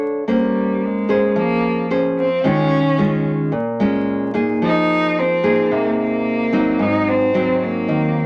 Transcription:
Already playing: D4 A4 C#5
0.28 G3 A#3 C#4 C5
0.85 G#3
1.09 C#4 G#4 C5
1.36 F3 A#3
1.90 C#4 G#4 C5
2.19 C4
2.44 D#3 G#3 C#4 F4
2.98 G#3 C#4 F4
3.52 A#2
3.80 G#3 C#4 F4
4.34 A#3 D#4 G#4
4.62 F3 D#4
5.18 C4
5.43 A#3 D#4 G#4
5.71 C3 A#3
6.01 A#3
6.52 F#3 C4 D#4
6.79 G#2 D#4
7.08 C4
7.34 F#3 C4 D#4
7.63 A#3
7.88 D#3

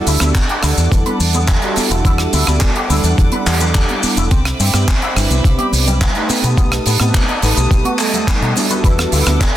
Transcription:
Already playing: G3 D4 E4 F#4 A4 F#5 D6
0.07 D2 E4, open hi-hat, tambourine, shaker
0.20 D2 G3 D4 E4 F#4 A4, cross-stick, tambourine, high conga, shaker
0.34 kick, clap, closed hi-hat, tambourine, muted conga, shaker
0.49 G4, closed hi-hat
0.62 D2 G3 D4 E4 A4 F#5, cross-stick, open hi-hat, tambourine, shaker
0.77 E2, closed hi-hat, tambourine, shaker
0.92 E2 E3, kick, closed hi-hat, tambourine, muted conga, shaker
1.06 B4, closed hi-hat, high conga
1.20 E2, open hi-hat, tambourine, shaker
1.33 B3, closed hi-hat, tambourine, muted conga, low conga, shaker
1.48 D4, kick, clap, closed hi-hat, shaker
1.61 G3 D4 E4 F#4 A4, closed hi-hat
1.76 muted fingered electric bass stroke, open hi-hat, tambourine, high conga, shaker
1.91 E1 E4, closed hi-hat, tambourine, muted conga, low conga, shaker
2.05 E2 E4, kick, closed hi-hat, tambourine, shaker
2.18 cross-stick, closed hi-hat
2.33 D2 E4, open hi-hat, tambourine, muted conga, shaker
2.47 D2 G3 D4 E4 F#4 A4, cross-stick, closed hi-hat, tambourine, high conga, shaker
2.61 kick, clap, closed hi-hat, tambourine, shaker
2.76 G4, closed hi-hat
2.89 D2 G3 D4 E4 A4 F#5, open hi-hat, tambourine, muted conga, shaker
3.04 E2, closed hi-hat, tambourine, shaker
3.18 E2 E3, kick, closed hi-hat, tambourine, shaker
3.32 B4, closed hi-hat, muted conga, high conga
3.46 E2, clap, open hi-hat, tambourine, shaker
3.61 B3, closed hi-hat, tambourine, low conga, shaker
3.75 D4, kick, clap, closed hi-hat, tambourine, shaker
3.89 closed hi-hat, muted conga
4.03 muted fingered electric bass stroke, open hi-hat, tambourine, high conga, shaker
4.17 E1 E4, closed hi-hat, tambourine, low conga, shaker
4.31 C2 C4 E5 B5, kick, closed hi-hat, tambourine, muted conga, shaker
4.45 cross-stick, closed hi-hat
4.59 G2 C4, open hi-hat, tambourine, shaker
4.73 G2 G3 C4 D4 E4 B4, cross-stick, tambourine, high conga, shaker
4.88 kick, clap, closed hi-hat, tambourine, muted conga, shaker
5.02 E4, closed hi-hat
5.15 G1 G3 C4 D4 E4 B4, cross-stick, open hi-hat, tambourine, shaker
5.30 C2, closed hi-hat, tambourine, muted conga, shaker
5.44 C2 C3, kick, closed hi-hat, tambourine, shaker
5.58 G4, closed hi-hat, high conga
5.73 C2, open hi-hat, tambourine, shaker
5.86 G3, closed hi-hat, tambourine, muted conga, low conga, shaker
6.00 B3, kick, clap, closed hi-hat, tambourine, shaker
6.14 A3 D#4 G4 B4, closed hi-hat
6.29 A5 D#6, muted fingered electric bass stroke, open hi-hat, tambourine, muted conga, high conga, shaker
6.43 B2 B3, closed hi-hat, tambourine, low conga, shaker
6.57 B1 B3, kick, closed hi-hat, tambourine, shaker
6.72 cross-stick, closed hi-hat
6.86 A2 B3, open hi-hat, tambourine, muted conga, shaker
7.00 A2 A3 B3 C4 D#4 G4 B4, cross-stick, closed hi-hat, tambourine, high conga, shaker
7.14 kick, clap, closed hi-hat, tambourine, shaker
7.28 D#4, closed hi-hat, muted conga
7.42 A1 A3 B3 D#4 G4 B4, open hi-hat, tambourine, shaker
7.56 B1, closed hi-hat, tambourine, shaker
7.71 B2, kick, closed hi-hat, tambourine, shaker
7.84 F#4, closed hi-hat, muted conga, high conga
7.99 G3 A3 D#4 A4, clap, open hi-hat, tambourine, shaker
8.13 A3, closed hi-hat, tambourine, low conga, shaker
8.27 B3, kick, clap, closed hi-hat, tambourine, muted conga
8.42 B2 D#4, closed hi-hat
8.55 G3 D4 E4 F#4 A4, open hi-hat, tambourine, high conga, shaker
8.70 B4, closed hi-hat, tambourine, low conga, shaker
8.84 E2 E4 A4 B4 F#5 D6, kick, closed hi-hat, tambourine, shaker
8.98 cross-stick, closed hi-hat, muted conga
9.12 D2 E4, open hi-hat, tambourine, shaker
9.26 D2 G3 D4 E4 F#4 A4, cross-stick, closed hi-hat, tambourine, high conga, shaker
9.41 D5, kick, clap, closed hi-hat, tambourine, muted conga, shaker

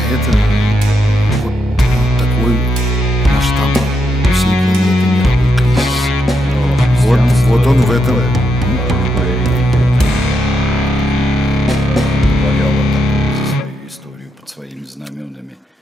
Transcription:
Already playing: D1 D2
0.32 G#1 G#2, kick
0.81 crash
1.29 C#1 C#2, snare
1.78 B1 B2, kick, crash
2.76 crash
3.25 C#2 C#3, kick
3.75 snare, crash
4.24 F#2 F#3, kick
4.74 crash
5.24 B1 B2, kick
5.76 C#2 C#3, snare
6.28 snare
6.78 B1 B2, high tom
7.30 high tom
7.82 B1 B2, mid tom
8.09 mid tom
8.35 mid tom
8.62 mid tom
8.90 B1 B2, mid tom
9.17 floor tom
9.46 floor tom
9.73 floor tom
10.00 C#1 C#2 G#2, kick, crash
10.04 C#3
11.68 snare
11.96 snare
12.23 kick

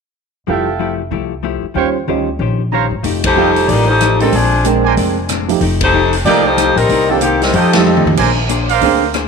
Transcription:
0.47 F1 F3 G3 A3 E4 F4 G4 A4 E5 F5 G5
0.79 F3 A3 E4 G4
1.11 C2 F3 A3 E4 G4
1.43 F3 A3 E4 G4
1.63 muted upright bass stroke
1.74 D#2 D#3 G3 C#4 F4 G4 C5 C#5 F5 G5
2.08 D2 D#3 G3 C#4 F4 G4 C5 D#5
2.39 A#1 D#3 C#4 G4 C5
2.72 D#3 C#4 G4 C5 C#5 F5 A#5
2.91 G1
3.03 F1 F3 A3 D#4 G4, kick, open hi-hat
3.24 A3 D#4 G4 C5, kick, ride
3.36 F3 G3 A3 D#4 F4 G4 A4 D#5 F5 G5
3.56 open hi-hat
3.68 A1 F3 A3 A#3 D#4 G4 D5, kick, open hi-hat
3.88 A3 D#4 G4 C5
4.00 F3 A3 D#4 G4, cross-stick, closed hi-hat
4.20 G3 G#3 C4 D4 D#4 A4 A#4, open hi-hat
4.32 A#1 A#2 F3 G#3 C4 D4 G#4, kick, open hi-hat
4.64 A#2 G#3 C4 D4 A#4, closed hi-hat
4.84 A#4 C5 D5 G#5
4.97 F1 A#2 G#3 C4 D4, kick, open hi-hat
5.29 A#2 G#3 C4 D4, cross-stick, closed hi-hat
5.48 F3 A3 D#4 G4, open hi-hat
5.60 F1 F3 A3 D#4 G4, kick, open hi-hat
5.81 A3 D#4 G4 C5, kick, ride
5.93 F3 A3 D#4 G4
6.13 open hi-hat
6.25 C2 F3 A3 A#3 D#4 G4 A4 D5 D#5 F5 G5, kick, open hi-hat
6.45 A3 D#4 G4 C5
6.57 F3 A3 D#4 G4, cross-stick, closed hi-hat
6.76 A#1 G3 C4 D#4 A#4, open hi-hat
6.89 C2 C3 A#3 D#4 G4, kick, open hi-hat
7.09 D#3 F3 A#3 C4 D4 G4 A4
7.21 C3 D#3 A#3 C4 D#4 G4, closed hi-hat
7.42 G3 C4 D#4 A#4, snare, open hi-hat
7.53 F2 F3 A3 D#4 G4 A4 C5 D#5 F5 G5, kick, open hi-hat
7.73 F3 G3 A3 C4 D#4 G4 A4, snare, ride
7.86 F3 A3 D#4 G4
7.97 mid tom
8.05 F2, mid tom
8.17 A#1 A#3 D4 G#4 A#4 C5 D5 G#5, kick, crash
8.49 A#3 D4 G#4 C5, closed hi-hat
8.69 A#4 C5 D5 F5, open hi-hat
8.81 D2 D3 A#3 C4 D4 G#4 C5, kick, open hi-hat
9.14 A#3 D4 G#4 C5, cross-stick, closed hi-hat

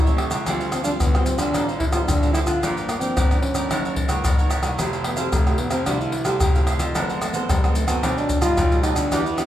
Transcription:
Already playing: A1 E3 E4
0.05 G3 A#3 C#4 A4 C#5 E5, pandeiro, maracas
0.17 G4 A4 C#5 E5, pandeiro, tamborim
0.30 C#2 A4 C#5 E5, pandeiro, tamborim, maracas
0.46 D2 D3 G3 C4 D4 F4 A4 C5 F5, pandeiro, tamborim, maracas, surdo
0.60 A4 C5 F5, pandeiro, maracas
0.71 C4 D4 A4 C5 F5, pandeiro, tamborim, maracas
0.84 G3 C4 D4 F4 A4 C5 F5, pandeiro, maracas
0.99 D2 A2 B3, pandeiro, tamborim, maracas, surdo
1.14 G3 C4 F4 A4 C5 F5, pandeiro, tamborim, maracas
1.25 C4, muted cavaquinho stroke, pandeiro, maracas
1.38 D2 D4 A4 C5 F5, pandeiro, tamborim, maracas
1.53 A1 D3 G3 C4 D4 F4 A4 C5 F5, pandeiro, tamborim, maracas, surdo
1.68 A4 C5 F5, pandeiro, maracas
1.79 E4, muted cavaquinho stroke, pandeiro, surdo
1.92 A1 G3 C4 F4 A4 C5 F5, pandeiro, tamborim, maracas
2.07 D2 A2 D4, pandeiro, tamborim, maracas, surdo
2.22 G3 C4 F4 A4 C5 F5, pandeiro, maracas
2.33 D4 E4 A4 C5 F5, pandeiro, tamborim, maracas
2.45 D3 F4 A4 C5 F5, pandeiro, tamborim, maracas
2.62 G1 G2 F3 A#3 D4 F4 A#4 D5 G5, pandeiro, tamborim, maracas, surdo
2.77 A#4 D5 G5, pandeiro, maracas
2.87 A#3 F4 A#4 D5 G5, pandeiro, tamborim, maracas
2.99 F3 A#3 C4 D4 A#4 D5 G5, pandeiro, maracas
3.17 G1 D3, pandeiro, tamborim, maracas, surdo
3.30 F3 A#3 D4 A#4 D5 G5, pandeiro, tamborim, maracas
3.41 C#4, muted cavaquinho stroke, pandeiro
3.55 G1 A#4 D5 G5, pandeiro, tamborim, maracas
3.70 F#1 F#2 E3 A#3 D#4 E4 A#4 C#5 F#5, pandeiro, tamborim, maracas, surdo
3.85 A#4 C#5 F#5, pandeiro, maracas
3.96 muted cavaquinho stroke, pandeiro, surdo
4.08 C#2 E3 A#3 D#4 A#4 C#5 F#5, pandeiro, tamborim, maracas
4.24 F#1 C#3, pandeiro, tamborim, maracas, surdo
4.38 E3 A#3 D#4 A#4 C#5 F#5, pandeiro, maracas
4.50 E4 A#4 C#5 F#5, pandeiro, tamborim, maracas
4.62 C2 A#4 C#5 F#5, pandeiro, tamborim, maracas
4.78 F1 F3 A3 E4 G4 A4 C5 F5, pandeiro, tamborim, maracas, surdo
4.93 A4 C5 F5, pandeiro, maracas
5.04 B3 E4 A4 C5 F5, pandeiro, tamborim
5.16 A3 C4 E4 G4 A4 C5 F5, pandeiro, maracas
5.32 F1 C3 A3, pandeiro, tamborim, maracas, surdo
5.46 A3 E4 G4 A4 C5 F5, pandeiro, tamborim, maracas
5.58 B3, muted cavaquinho stroke, pandeiro
5.70 F1 C4 A4 C5 F5, pandeiro, tamborim, maracas
5.86 C2 F3 A3 D4 E4 G4 A4 C5 F5, pandeiro, tamborim, maracas, surdo
6.01 E4 A4 C5 F5, pandeiro, maracas
6.12 muted cavaquinho stroke, pandeiro
6.25 C2 A3 E4 G4 A4 C5 F5, pandeiro, tamborim, maracas
6.40 F1 C3, pandeiro, tamborim, maracas, surdo
6.55 A3 E4 G4 A4 C5 F5, pandeiro, maracas
6.67 E4 A4 C5 F5, pandeiro, tamborim, maracas
6.79 F2 A4 C5 F5, pandeiro, tamborim, maracas
6.95 F#1 F#2 E3 A3 C4 E4 A4 C5 F#5, pandeiro, tamborim, maracas, surdo
7.09 A4 C5 F#5, pandeiro, maracas
7.21 A3 E4 A4 C5 F#5, pandeiro, tamborim, maracas
7.33 E3 A3 B3 C4 A4 C5 F#5, pandeiro, maracas
7.49 F#1 F#2 G3, pandeiro, tamborim, maracas, surdo
7.64 E3 A3 C4 A4 C5 F#5, pandeiro, tamborim, maracas
7.75 A3, muted cavaquinho stroke, pandeiro, maracas
7.87 F#2 B3 A4 C5 F#5, pandeiro, tamborim, maracas
8.03 B1 B2 G3 A3 C4 D#4 G4 B4 D#5 A5, pandeiro, tamborim, maracas, surdo
8.17 D4 B4 D#5 A5, pandeiro, maracas
8.29 muted cavaquinho stroke, pandeiro, maracas, surdo
8.41 G2 G3 A3 D#4 F4 B4 D#5 A5, pandeiro, tamborim, maracas
8.57 B1 B2, pandeiro, tamborim, maracas, surdo
8.71 G3 A3 D#4 B4 D#5 A5, pandeiro, maracas
8.83 D#4 G4 B4 D#5 A5, pandeiro, tamborim, maracas
8.95 D2 D4 B4 D#5 A5, pandeiro, tamborim, maracas
9.11 E2 E3 B3 D4 E4 G4 B4 D5, pandeiro, tamborim, maracas, surdo
9.25 E4 G4 B4 D5, pandeiro, maracas
9.37 B3 D4 E4 G4 B4 D5, pandeiro, tamborim, maracas

